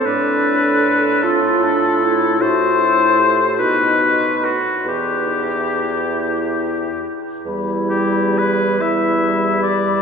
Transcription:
X:1
M:6/8
L:1/8
Q:3/8=48
K:Ddor
V:1 name="Flute"
z6 | [K:Em] z6 | z6 | b3 b3 |]
V:2 name="Oboe"
B3 A3 | [K:Em] c3 B2 F | G4- G z | z G B e2 d |]
V:3 name="Clarinet"
A3 F D E | [K:Em] F A G F2 z | E4- E z | E3 E3 |]
V:4 name="French horn"
D3 F3 | [K:Em] E3 ^D2 z | E4- E z | G,3 G,3 |]
V:5 name="Bassoon" clef=bass
A,,6 | [K:Em] A,,3 B,,2 z | E,,4- E,, z | E,,6 |]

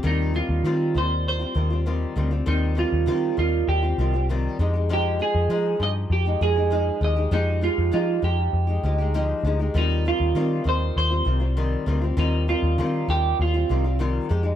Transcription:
X:1
M:4/4
L:1/16
Q:1/4=99
K:Eb
V:1 name="Clean electric guitar"
E2 F4 c2 c4 z4 | E2 F4 F2 G4 z4 | G2 A4 e2 G2 A4 e2 | E2 F2 F2 G8 z2 |
E2 F4 c2 c4 z4 | E2 F4 G2 F4 z4 |]
V:2 name="Nylon-string guitar"
[E,G,CF]2 [E,G,CF]2 [E,G,CF]2 [E,G,CF]3 [G,CF] [E,G,CF] [G,CF] [E,G,CF]2 [E,G,CF] [G,CF] | [E,G,CF]2 [E,G,CF]2 [E,G,CF]2 [E,G,CF]3 [G,CF] [E,G,CF] [G,CF] [E,G,CF]2 [F,A,EG] [A,EG] | [F,A,EG]2 [F,A,E]2 [F,A,E]2 [F,EG]3 [A,EG] [F,A,EG] [A,EG] [F,A,E]2 [F,A,EG] [A,EG] | [F,A,EG]2 [F,A,EG]2 [F,A,EG]2 [F,A,EG]3 [A,EG] [F,A,EG] [A,EG] [F,A,EG]2 [F,A,EG] [A,EG] |
[E,G,CF]2 [E,G,CF]2 [E,G,CF]2 [E,G,CF]3 [G,CF] [E,G,CF] [G,CF] [E,G,CF]2 [E,G,CF] [G,CF] | [E,G,CF]2 [E,G,CF]2 [E,G,CF]2 [E,G,CF]3 [G,CF] [E,G,CF] [G,CF] [E,G,CF]2 [F,A,EG] [A,EG] |]
V:3 name="Picked electric bass" clef=bass
E,,3 E,, E,2 E,,4 E,,4 D,,2 | E,,3 E,, E,2 E,,2 E,,2 C,,4 F,,2- | F,,3 F,, F,2 G,,2 F,,2 F,,4 E,,2 | F,,3 F,, F,2 F,,2 F,,2 D,,4 D,,2 |
E,,3 E,, E,2 E,,2 E,,2 C,,4 D,,2 | E,,3 E,, E,2 E,,2 E,,2 C,,4 F,,2 |]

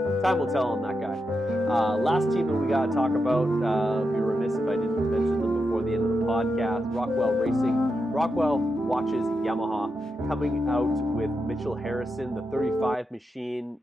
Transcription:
X:1
M:6/8
L:1/16
Q:3/8=48
K:Gdor
V:1 name="Alto flute"
=B4 z2 c4 G2 | E2 D2 F2 G4 A2 | G2 F2 A2 B4 c2 | C2 B,2 D2 E4 z2 |
D6 z4 A2 |]
V:2 name="Grand piano"
G,, C D C G, C G,, B, _E B, _E, B, | G,, B, D B, D, B, A, B, A, B, D B, | _E,, B, ^C B, B,, B, A, B, A, B, C B, | B,,, A, D A, F,, A, G, A, G, A, D A, |
D,, A, C A, A,, A, G, A, G, A, C A, |]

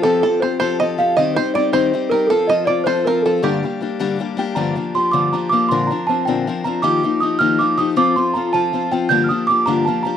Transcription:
X:1
M:6/8
L:1/16
Q:3/8=106
K:Gm
V:1 name="Celesta"
A2 A2 c2 c2 e2 f2 | e2 c2 d2 c4 B2 | A2 e2 d2 c2 B2 A2 | G8- G2 g2 |
b4 c'2 d'2 b2 d'2 | c'2 b2 a2 g4 b2 | d'4 e'2 f'2 d'2 e'2 | d'2 c'2 b2 a4 g2 |
g'3/2 f'/2 e'2 d'2 b2 a2 b2 |]
V:2 name="Five-string banjo"
A2 A2 c2 c2 e4 | e2 c2 d2 c4 B2 | A2 e2 d2 c2 B2 A2 | G8- G2 z2 |
z12 | z12 | z12 | z12 |
z12 |]
V:3 name="Steel-string acoustic guitar"
[F,CGA]2 [F,CGA]2 [F,CGA]2 [F,CGA]2 [F,CGA]2 [F,CGA]2 | [E,G,CEG]2 [G,CEG]2 [G,CEG]2 [E,G,CEG]2 [G,CEG]2 [G,CEG]2 | [F,CFA]2 [F,CFA]2 [F,CFA]2 [F,CFA]2 [F,CFA]2 [F,CFA]2 | [G,,D,G,B,DG]2 [G,B,DG]2 [G,B,DG]2 [G,,D,G,B,DG]2 [G,B,DG]2 [G,B,DG]2 |
[G,,D,F,B,DG]2 [F,B,DG]2 [F,B,DG]2 [G,,D,F,B,DG]2 [F,B,DG]2 [F,B,DG]2 | [B,,D,F,CDB]2 [F,CDB]2 [F,CDB]2 [B,,D,F,CDB]2 [F,CDB]2 [F,CDB]2 | [E,F,B,EG]2 [F,B,EG]2 [F,B,EG]2 [E,F,B,EG]2 [F,B,EG]2 [F,B,EG]2 | [F,CFA]2 [F,CFA]2 [F,CFA]2 [F,CFA]2 [F,CFA]2 [F,CFA]2 |
[G,,D,F,B,DG]2 [F,B,DG]2 [F,B,DG]2 [G,,D,F,B,DG]2 [F,B,DG]2 [F,B,DG]2 |]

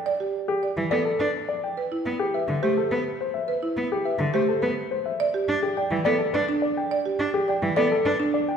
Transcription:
X:1
M:3/4
L:1/16
Q:1/4=105
K:Am
V:1 name="Grand piano"
z3 G z2 d A B z d g | z3 G e z c A B z c e | z3 G e z c A B z c e | z3 G g z d A B z d g |
z3 G g z d A B z d g |]
V:2 name="Marimba"
d G z2 d z A z d z3 | B E z2 B z G z B z3 | B E z2 B z G z B z3 | d G z2 d z A z d D z2 |
d G z2 d z A z d D z2 |]
V:3 name="Cello"
z4 z E, B, z D z3 | z2 B, z2 D, A, z B, z3 | z2 B, z2 D, A, z B, z3 | z2 D z2 E, B, z D z3 |
z2 D z2 E, B, z D z3 |]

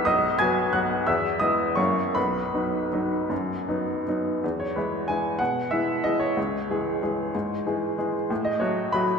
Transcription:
X:1
M:3/4
L:1/8
Q:1/4=182
K:B
V:1 name="Upright piano"
[dd']2 [gg']2 [ff']2 | [ee']2 [dd']2 [cc']2 | [Bb]6- | [Bb]4 z2 |
[K:E] z c B2 g2 | f2 e2 d c- | c6- | c4- c z |
z d c2 b2 |]
V:2 name="Upright piano" clef=bass
B,,,2 [F,B,F]2 [F,B,F]2 | E,,2 [G,B,E]2 [F,,F,A,E]2 | B,,,2 [F,B,D]2 [F,B,D]2 | F,,2 [F,B,D]2 [F,B,D]2 |
[K:E] E,,2 [E,G,E]2 [E,G,E]2 | B,,2 [E,G,E]2 [E,G,E]2 | C,,2 [E,G,G]2 [E,G,G]2 | G,,2 [E,G,G]2 [E,G,G]2 |
A,,2 [F,A,F]2 [F,A,F]2 |]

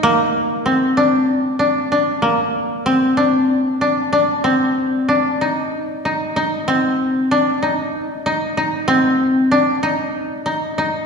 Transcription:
X:1
M:7/8
L:1/8
Q:1/4=95
K:Cm
V:1 name="Koto"
B,2 C D2 D D | B,2 C D2 D D | C2 D E2 E E | C2 D E2 E E |
C2 D E2 E E |]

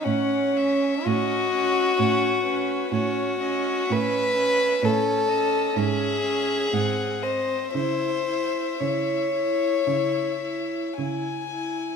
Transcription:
X:1
M:4/4
L:1/8
Q:1/4=61
K:C#m
V:1 name="Violin"
f e d2 c B c d | e2 c d e2 f d | e6 g2 |]
V:2 name="Violin"
C2 F4 F2 | B2 A2 G3 ^B | ^B2 c4 z2 |]
V:3 name="Viola"
C C C C C C C C | C C C C C C ^B, B, | E E E E E E E E |]
V:4 name="Cello" clef=bass
A,,2 A,,2 A,,2 A,,2 | A,,2 A,,2 G,,2 G,,2 | C,2 C,2 C,2 C,2 |]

